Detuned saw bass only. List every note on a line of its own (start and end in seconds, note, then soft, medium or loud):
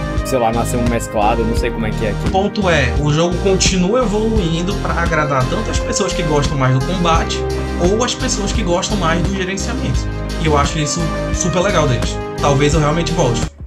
0.00 0.16 G#1 medium
0.17 0.33 G#1 loud
0.52 0.68 G#1 loud
0.70 0.86 G#1 medium
0.87 1.03 G#1 loud
1.22 1.38 G#1 loud
1.40 1.55 G#1 medium
1.57 1.73 D#1 loud
1.74 1.90 D#1 medium
1.92 2.08 D#1 medium
2.09 2.25 D#1 medium
2.26 2.42 D#2 loud
2.61 2.77 D#2 loud
2.79 2.95 D#2 medium
2.96 3.12 A#1 loud
3.31 3.47 A#1 medium
3.49 3.64 A#1 medium
3.67 3.82 D#1 loud
4.01 4.17 D#1 loud
4.19 4.34 D#1 medium
4.36 4.52 F1 loud
4.54 4.69 F1 medium
4.71 4.87 F1 medium
4.89 5.04 C2 medium
5.06 5.22 F1 loud
5.41 5.57 F1 loud
5.58 5.74 F1 medium
5.75 5.91 F1 loud
6.11 6.26 F1 medium
6.28 6.44 F1 medium
6.45 6.61 F1 loud
6.80 6.96 F1 loud
6.98 7.14 F1 medium
7.15 7.31 C2 loud
7.33 7.48 C2 medium
7.50 7.66 C2 medium
7.68 7.83 C2 medium
7.85 8.01 G1 loud
8.20 8.36 G1 loud
8.37 8.53 G1 medium
8.55 8.71 G1 loud
8.89 9.05 G1 loud
9.07 9.23 G1 medium
9.24 9.40 C2 loud
9.59 9.75 C2 medium
9.76 9.92 C2 medium
9.94 10.10 G#1 loud
10.12 10.27 G#1 medium
10.29 10.45 G#1 medium
10.46 10.62 D#2 medium
10.64 10.80 G#1 loud
10.99 11.15 G#1 loud
11.16 11.32 G#1 medium
11.33 11.49 G#1 loud
11.68 11.84 G#1 loud
11.86 12.02 G#1 medium
12.04 12.19 G#1 loud
12.38 12.54 G#1 loud
12.55 12.71 G#1 medium
12.73 12.89 D#1 loud
12.90 13.06 D#1 medium
13.08 13.24 D#1 medium
13.25 13.41 D#1 medium
13.43 13.48 D#2 loud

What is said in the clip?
Sei lá, nascer um mesclado, não sei como é que é aqui. O ponto é, o jogo continua evoluindo pra agradar tanto as pessoas que gostam mais do combate ou as pessoas que gostam mais do gerenciamento. E eu acho isso super legal deles. Talvez eu realmente volte.